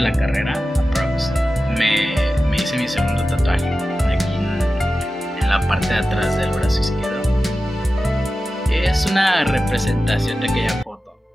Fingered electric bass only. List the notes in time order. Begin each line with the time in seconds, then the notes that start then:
Already playing: B1
0.14 C2
0.76 D2
0.95 B1
1.56 C2
2.17 muted fingered electric bass stroke
2.37 D2
2.98 E1
3.39 F1
4.00 F1
4.20 G1
4.81 E1
5.42 muted fingered electric bass stroke
5.62 F1
5.82 F#1
6.02 G#1
6.23 F#1
6.63 G1
7.25 B1
7.44 A1
8.05 C2
8.66 muted fingered electric bass stroke
8.86 D2
9.47 G#1
9.87 A1
10.48 A1
10.68 B1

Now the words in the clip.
la carrera, aprox, me, me hice mi segundo tatuaje. Aquí en, la parte de atrás del brazo izquierdo. Y es una representación de aquella foto.